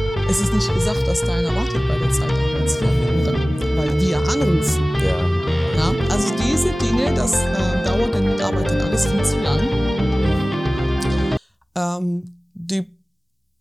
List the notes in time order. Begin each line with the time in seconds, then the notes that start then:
Already playing: A#2 A#3 A4 A5
0.17 G1 G4
0.43 A1
0.70 G1 A#4
0.96 C2
1.23 A#1
1.49 A#1 F#4
1.76 C2 C3 A#3 D#4 G4
2.02 C2
2.29 C2 A#4
2.55 D2
2.82 C2 A4
3.08 D#2
3.35 D2 G4
3.62 C2 A4
3.88 D2 D3 A3 F#4
4.15 D2
4.41 D2
4.68 D#2 F#4
4.94 C2 C3 A#3 E4 G4
5.21 F2
5.47 E2 A#4
5.74 G1 A4
6.00 F1 F3 A3 C4 F4 G4
6.14 C4
6.27 A3 F4
6.40 F1 G4
6.54 F1 C4 F4
6.80 G1 F4 G4
6.93 A5
7.07 F1 A4 F5
7.20 C6
7.33 F1 C5 A5
7.47 G6
7.60 G1 F3 C5
7.73 C4
7.86 F1 A3 A#4
8.00 G4
8.13 G1 D3 G3 A#3 D4 G4
8.26 A#3
8.39 G3 D5
8.53 G1 G4
8.66 G1 A#3 C5
8.93 A1 G4
9.06 A#4 G5
9.19 G1 A4 D5
9.33 A#5
9.46 G1 A#4 G5
9.59 G6
9.72 A#1 D3 A#4
9.86 A#3
9.99 C2 D#3 G3 C4 D#4 G4 A4
10.12 G4
10.25 D#3 G4
10.39 C4
10.52 G3 F4
10.65 C2 G4
10.78 C2 C4 F4
11.05 C2 F4 G4
11.18 G5
11.32 C2 G4 D#5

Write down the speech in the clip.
es ist nicht gesagt, dass da einer wartet bei der Zeitarbeitsfirma, nur dann, weil wir anrufen. ja, ja. Ja, also diese Dinge, das ähm, dauert den Mitarbeitern alles viel zu lang. Ähm, die,